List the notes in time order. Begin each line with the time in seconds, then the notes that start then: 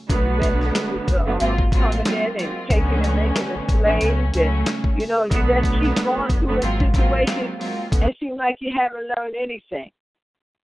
0.08 B1 D3 F#3 A3 B3, kick, closed hi-hat
0.42 kick, closed hi-hat
0.61 snare
0.75 snare, clap, closed hi-hat
0.94 F#1
1.08 F#1, kick, closed hi-hat
1.26 D3 F#3 A3 B3
1.39 G#1 F#3 G#3 A#3 C4 F4, closed hi-hat
1.58 kick
1.72 A1 F#3 G#3 A#3 C4 F4, kick, closed hi-hat
1.92 closed hi-hat
2.04 F#3 G#3 A#3 C4 F4, snare, clap, closed hi-hat
2.37 F#3 G#3 A#3 C4 F4, closed hi-hat
2.70 C#2 D3 F3 A3 B3 C#4, kick, closed hi-hat
3.04 closed hi-hat
3.36 snare, clap, closed hi-hat
3.55 A1
3.69 A1, kick, closed hi-hat
3.85 D3 F3 A3 B3 C#4
4.00 C#2 C#3 F#3 A3 C#4, closed hi-hat
4.33 C#2 C#3 F#3 A3 C#4, closed hi-hat
4.66 snare, clap, closed hi-hat
4.84 kick
5.00 open hi-hat
5.30 B1 D3 F#3 A3 B3, kick, closed hi-hat
5.63 kick, closed hi-hat
5.83 snare
5.97 snare, clap, closed hi-hat
6.16 F#1
6.30 F#1, kick, closed hi-hat
6.47 D3 F#3 A3 B3
6.61 G#1 F#3 G#3 A#3 C4 F4, closed hi-hat
6.80 kick
6.94 A1 F#3 G#3 A#3 C4 F4, kick, closed hi-hat
7.26 F#3 G#3 A#3 C4 F4, snare, clap, closed hi-hat
7.58 F#3 G#3 A#3 C4 F4, open hi-hat
7.91 C#2 D3 F3 A3 B3 C#4, kick, closed hi-hat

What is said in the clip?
We went through uh, coming in and taking and making us slaves, and you know you just keep going through in situations and seem like you haven't learned anything.